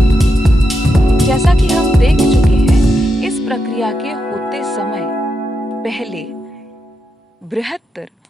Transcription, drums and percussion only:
0, 0, Header, 1, 2, 480
1, 0, Start_track
1, 0, Key_signature, 3, "minor"
1, 0, Tempo, 495868
1, 919, Time_signature, 4, 2, 24, 8
1, 7789, End_track
2, 0, Start_track
2, 0, Title_t, "Drums"
2, 97, Note_on_c, 9, 63, 77
2, 102, Note_on_c, 9, 69, 22
2, 194, Note_off_c, 9, 63, 0
2, 199, Note_off_c, 9, 69, 0
2, 199, Note_on_c, 9, 36, 55
2, 199, Note_on_c, 9, 46, 98
2, 199, Note_on_c, 9, 69, 93
2, 296, Note_off_c, 9, 36, 0
2, 296, Note_off_c, 9, 46, 0
2, 296, Note_off_c, 9, 69, 0
2, 343, Note_on_c, 9, 69, 33
2, 432, Note_on_c, 9, 63, 62
2, 439, Note_on_c, 9, 36, 106
2, 440, Note_off_c, 9, 69, 0
2, 442, Note_on_c, 9, 69, 50
2, 529, Note_off_c, 9, 63, 0
2, 536, Note_off_c, 9, 36, 0
2, 539, Note_off_c, 9, 69, 0
2, 585, Note_on_c, 9, 69, 24
2, 679, Note_on_c, 9, 46, 103
2, 680, Note_off_c, 9, 69, 0
2, 680, Note_on_c, 9, 69, 76
2, 776, Note_off_c, 9, 46, 0
2, 777, Note_off_c, 9, 69, 0
2, 819, Note_on_c, 9, 63, 76
2, 822, Note_on_c, 9, 64, 72
2, 822, Note_on_c, 9, 69, 37
2, 916, Note_off_c, 9, 63, 0
2, 918, Note_off_c, 9, 69, 0
2, 918, Note_on_c, 9, 69, 46
2, 919, Note_off_c, 9, 64, 0
2, 919, Note_on_c, 9, 36, 107
2, 1015, Note_off_c, 9, 69, 0
2, 1016, Note_off_c, 9, 36, 0
2, 1050, Note_on_c, 9, 69, 26
2, 1147, Note_off_c, 9, 69, 0
2, 1153, Note_on_c, 9, 63, 86
2, 1156, Note_on_c, 9, 64, 78
2, 1159, Note_on_c, 9, 46, 98
2, 1159, Note_on_c, 9, 69, 86
2, 1250, Note_off_c, 9, 63, 0
2, 1253, Note_off_c, 9, 64, 0
2, 1256, Note_off_c, 9, 46, 0
2, 1256, Note_off_c, 9, 69, 0
2, 1294, Note_on_c, 9, 69, 33
2, 1391, Note_off_c, 9, 69, 0
2, 1399, Note_on_c, 9, 36, 103
2, 1408, Note_on_c, 9, 69, 46
2, 1496, Note_off_c, 9, 36, 0
2, 1504, Note_off_c, 9, 69, 0
2, 1535, Note_on_c, 9, 69, 25
2, 1540, Note_on_c, 9, 63, 61
2, 1541, Note_on_c, 9, 46, 57
2, 1631, Note_off_c, 9, 69, 0
2, 1637, Note_off_c, 9, 46, 0
2, 1637, Note_off_c, 9, 63, 0
2, 1638, Note_on_c, 9, 46, 97
2, 1639, Note_on_c, 9, 69, 85
2, 1735, Note_off_c, 9, 46, 0
2, 1736, Note_off_c, 9, 69, 0
2, 1781, Note_on_c, 9, 69, 38
2, 1877, Note_off_c, 9, 69, 0
2, 1879, Note_on_c, 9, 36, 113
2, 1880, Note_on_c, 9, 69, 51
2, 1976, Note_off_c, 9, 36, 0
2, 1977, Note_off_c, 9, 69, 0
2, 2016, Note_on_c, 9, 63, 91
2, 2022, Note_on_c, 9, 69, 23
2, 2113, Note_off_c, 9, 63, 0
2, 2118, Note_off_c, 9, 69, 0
2, 2118, Note_on_c, 9, 46, 95
2, 2124, Note_on_c, 9, 69, 80
2, 2215, Note_off_c, 9, 46, 0
2, 2221, Note_off_c, 9, 69, 0
2, 2261, Note_on_c, 9, 36, 55
2, 2261, Note_on_c, 9, 46, 54
2, 2263, Note_on_c, 9, 69, 31
2, 2354, Note_on_c, 9, 63, 60
2, 2357, Note_off_c, 9, 46, 0
2, 2358, Note_off_c, 9, 36, 0
2, 2359, Note_off_c, 9, 69, 0
2, 2359, Note_on_c, 9, 36, 108
2, 2359, Note_on_c, 9, 69, 53
2, 2451, Note_off_c, 9, 63, 0
2, 2456, Note_off_c, 9, 36, 0
2, 2456, Note_off_c, 9, 69, 0
2, 2503, Note_on_c, 9, 69, 23
2, 2592, Note_off_c, 9, 69, 0
2, 2592, Note_on_c, 9, 69, 90
2, 2599, Note_on_c, 9, 36, 104
2, 2599, Note_on_c, 9, 49, 84
2, 2689, Note_off_c, 9, 69, 0
2, 2695, Note_off_c, 9, 36, 0
2, 2696, Note_off_c, 9, 49, 0
2, 2740, Note_on_c, 9, 69, 38
2, 2743, Note_on_c, 9, 63, 84
2, 2744, Note_on_c, 9, 64, 74
2, 2837, Note_off_c, 9, 69, 0
2, 2840, Note_off_c, 9, 63, 0
2, 2841, Note_off_c, 9, 64, 0
2, 7789, End_track
0, 0, End_of_file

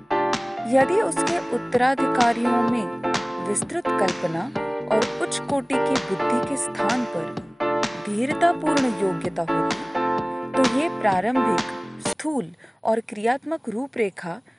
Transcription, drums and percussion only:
0, 0, Header, 1, 2, 480
1, 0, Start_track
1, 0, Tempo, 468750
1, 826, Time_signature, 4, 2, 24, 8
1, 12420, End_track
2, 0, Start_track
2, 0, Title_t, "Drums"
2, 342, Note_on_c, 9, 38, 86
2, 347, Note_on_c, 9, 39, 103
2, 349, Note_on_c, 9, 36, 110
2, 444, Note_off_c, 9, 38, 0
2, 450, Note_off_c, 9, 39, 0
2, 451, Note_off_c, 9, 36, 0
2, 827, Note_on_c, 9, 36, 106
2, 929, Note_off_c, 9, 36, 0
2, 1301, Note_on_c, 9, 38, 80
2, 1306, Note_on_c, 9, 39, 99
2, 1309, Note_on_c, 9, 36, 101
2, 1403, Note_off_c, 9, 38, 0
2, 1409, Note_off_c, 9, 39, 0
2, 1411, Note_off_c, 9, 36, 0
2, 1787, Note_on_c, 9, 36, 116
2, 1889, Note_off_c, 9, 36, 0
2, 2261, Note_on_c, 9, 38, 86
2, 2266, Note_on_c, 9, 39, 111
2, 2268, Note_on_c, 9, 36, 109
2, 2363, Note_off_c, 9, 38, 0
2, 2368, Note_off_c, 9, 39, 0
2, 2370, Note_off_c, 9, 36, 0
2, 2746, Note_on_c, 9, 36, 104
2, 2848, Note_off_c, 9, 36, 0
2, 3220, Note_on_c, 9, 38, 80
2, 3225, Note_on_c, 9, 39, 100
2, 3228, Note_on_c, 9, 36, 105
2, 3323, Note_off_c, 9, 38, 0
2, 3328, Note_off_c, 9, 39, 0
2, 3331, Note_off_c, 9, 36, 0
2, 3706, Note_on_c, 9, 36, 117
2, 3809, Note_off_c, 9, 36, 0
2, 4180, Note_on_c, 9, 38, 90
2, 4186, Note_on_c, 9, 39, 109
2, 4187, Note_on_c, 9, 36, 105
2, 4283, Note_off_c, 9, 38, 0
2, 4288, Note_off_c, 9, 39, 0
2, 4290, Note_off_c, 9, 36, 0
2, 4666, Note_on_c, 9, 36, 103
2, 4768, Note_off_c, 9, 36, 0
2, 5141, Note_on_c, 9, 38, 79
2, 5146, Note_on_c, 9, 39, 95
2, 5148, Note_on_c, 9, 36, 105
2, 5243, Note_off_c, 9, 38, 0
2, 5249, Note_off_c, 9, 39, 0
2, 5251, Note_off_c, 9, 36, 0
2, 5626, Note_on_c, 9, 36, 118
2, 5729, Note_off_c, 9, 36, 0
2, 6100, Note_on_c, 9, 38, 91
2, 6105, Note_on_c, 9, 39, 109
2, 6107, Note_on_c, 9, 36, 106
2, 6202, Note_off_c, 9, 38, 0
2, 6208, Note_off_c, 9, 39, 0
2, 6209, Note_off_c, 9, 36, 0
2, 6585, Note_on_c, 9, 36, 104
2, 6687, Note_off_c, 9, 36, 0
2, 7060, Note_on_c, 9, 38, 79
2, 7065, Note_on_c, 9, 39, 101
2, 7068, Note_on_c, 9, 36, 106
2, 7162, Note_off_c, 9, 38, 0
2, 7167, Note_off_c, 9, 39, 0
2, 7171, Note_off_c, 9, 36, 0
2, 7547, Note_on_c, 9, 36, 117
2, 7649, Note_off_c, 9, 36, 0
2, 8022, Note_on_c, 9, 38, 89
2, 8027, Note_on_c, 9, 39, 110
2, 8028, Note_on_c, 9, 36, 106
2, 8124, Note_off_c, 9, 38, 0
2, 8129, Note_off_c, 9, 39, 0
2, 8131, Note_off_c, 9, 36, 0
2, 8506, Note_on_c, 9, 36, 104
2, 8609, Note_off_c, 9, 36, 0
2, 8980, Note_on_c, 9, 38, 77
2, 8986, Note_on_c, 9, 39, 97
2, 8989, Note_on_c, 9, 36, 105
2, 9083, Note_off_c, 9, 38, 0
2, 9088, Note_off_c, 9, 39, 0
2, 9092, Note_off_c, 9, 36, 0
2, 9468, Note_on_c, 9, 36, 118
2, 9570, Note_off_c, 9, 36, 0
2, 9941, Note_on_c, 9, 38, 90
2, 9946, Note_on_c, 9, 39, 111
2, 9948, Note_on_c, 9, 36, 105
2, 10043, Note_off_c, 9, 38, 0
2, 10048, Note_off_c, 9, 39, 0
2, 10051, Note_off_c, 9, 36, 0
2, 10427, Note_on_c, 9, 36, 104
2, 10529, Note_off_c, 9, 36, 0
2, 10900, Note_on_c, 9, 38, 82
2, 10905, Note_on_c, 9, 39, 95
2, 10909, Note_on_c, 9, 36, 103
2, 11002, Note_off_c, 9, 38, 0
2, 11008, Note_off_c, 9, 39, 0
2, 11012, Note_off_c, 9, 36, 0
2, 11387, Note_on_c, 9, 36, 114
2, 11490, Note_off_c, 9, 36, 0
2, 11861, Note_on_c, 9, 38, 92
2, 11866, Note_on_c, 9, 39, 108
2, 11867, Note_on_c, 9, 36, 107
2, 11963, Note_off_c, 9, 38, 0
2, 11969, Note_off_c, 9, 39, 0
2, 11970, Note_off_c, 9, 36, 0
2, 12345, Note_on_c, 9, 36, 103
2, 12345, Note_on_c, 9, 38, 51
2, 12345, Note_on_c, 9, 49, 93
2, 12420, Note_off_c, 9, 36, 0
2, 12420, Note_off_c, 9, 38, 0
2, 12420, Note_off_c, 9, 49, 0
2, 12420, End_track
0, 0, End_of_file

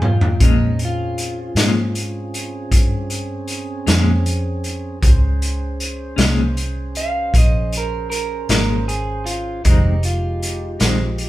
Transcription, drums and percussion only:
0, 0, Header, 1, 2, 480
1, 0, Start_track
1, 0, Tempo, 771208
1, 250, Time_signature, 12, 3, 24, 8
1, 7026, End_track
2, 0, Start_track
2, 0, Title_t, "Drums"
2, 12, Note_on_c, 9, 45, 70
2, 74, Note_off_c, 9, 45, 0
2, 133, Note_on_c, 9, 43, 76
2, 195, Note_off_c, 9, 43, 0
2, 252, Note_on_c, 9, 36, 94
2, 252, Note_on_c, 9, 42, 77
2, 314, Note_off_c, 9, 36, 0
2, 314, Note_off_c, 9, 42, 0
2, 493, Note_on_c, 9, 42, 49
2, 555, Note_off_c, 9, 42, 0
2, 734, Note_on_c, 9, 42, 57
2, 796, Note_off_c, 9, 42, 0
2, 972, Note_on_c, 9, 42, 79
2, 978, Note_on_c, 9, 38, 98
2, 1034, Note_off_c, 9, 42, 0
2, 1040, Note_off_c, 9, 38, 0
2, 1215, Note_on_c, 9, 42, 55
2, 1277, Note_off_c, 9, 42, 0
2, 1457, Note_on_c, 9, 42, 49
2, 1519, Note_off_c, 9, 42, 0
2, 1690, Note_on_c, 9, 36, 75
2, 1691, Note_on_c, 9, 42, 74
2, 1752, Note_off_c, 9, 36, 0
2, 1753, Note_off_c, 9, 42, 0
2, 1929, Note_on_c, 9, 42, 50
2, 1991, Note_off_c, 9, 42, 0
2, 2163, Note_on_c, 9, 42, 47
2, 2225, Note_off_c, 9, 42, 0
2, 2409, Note_on_c, 9, 42, 75
2, 2416, Note_on_c, 9, 38, 96
2, 2472, Note_off_c, 9, 42, 0
2, 2478, Note_off_c, 9, 38, 0
2, 2651, Note_on_c, 9, 42, 56
2, 2713, Note_off_c, 9, 42, 0
2, 2887, Note_on_c, 9, 42, 46
2, 2949, Note_off_c, 9, 42, 0
2, 3128, Note_on_c, 9, 36, 90
2, 3128, Note_on_c, 9, 42, 68
2, 3190, Note_off_c, 9, 36, 0
2, 3190, Note_off_c, 9, 42, 0
2, 3373, Note_on_c, 9, 42, 53
2, 3435, Note_off_c, 9, 42, 0
2, 3611, Note_on_c, 9, 42, 56
2, 3673, Note_off_c, 9, 42, 0
2, 3845, Note_on_c, 9, 42, 75
2, 3852, Note_on_c, 9, 38, 105
2, 3908, Note_off_c, 9, 42, 0
2, 3914, Note_off_c, 9, 38, 0
2, 4089, Note_on_c, 9, 42, 54
2, 4152, Note_off_c, 9, 42, 0
2, 4327, Note_on_c, 9, 42, 57
2, 4389, Note_off_c, 9, 42, 0
2, 4567, Note_on_c, 9, 36, 84
2, 4571, Note_on_c, 9, 42, 82
2, 4629, Note_off_c, 9, 36, 0
2, 4634, Note_off_c, 9, 42, 0
2, 4808, Note_on_c, 9, 42, 56
2, 4870, Note_off_c, 9, 42, 0
2, 5051, Note_on_c, 9, 42, 58
2, 5113, Note_off_c, 9, 42, 0
2, 5285, Note_on_c, 9, 42, 78
2, 5291, Note_on_c, 9, 38, 101
2, 5347, Note_off_c, 9, 42, 0
2, 5353, Note_off_c, 9, 38, 0
2, 5531, Note_on_c, 9, 42, 52
2, 5593, Note_off_c, 9, 42, 0
2, 5766, Note_on_c, 9, 42, 55
2, 5828, Note_off_c, 9, 42, 0
2, 6004, Note_on_c, 9, 42, 70
2, 6007, Note_on_c, 9, 36, 90
2, 6067, Note_off_c, 9, 42, 0
2, 6069, Note_off_c, 9, 36, 0
2, 6242, Note_on_c, 9, 42, 50
2, 6305, Note_off_c, 9, 42, 0
2, 6488, Note_on_c, 9, 42, 56
2, 6551, Note_off_c, 9, 42, 0
2, 6720, Note_on_c, 9, 42, 74
2, 6727, Note_on_c, 9, 38, 93
2, 6783, Note_off_c, 9, 42, 0
2, 6789, Note_off_c, 9, 38, 0
2, 6960, Note_on_c, 9, 42, 45
2, 7023, Note_off_c, 9, 42, 0
2, 7026, End_track
0, 0, End_of_file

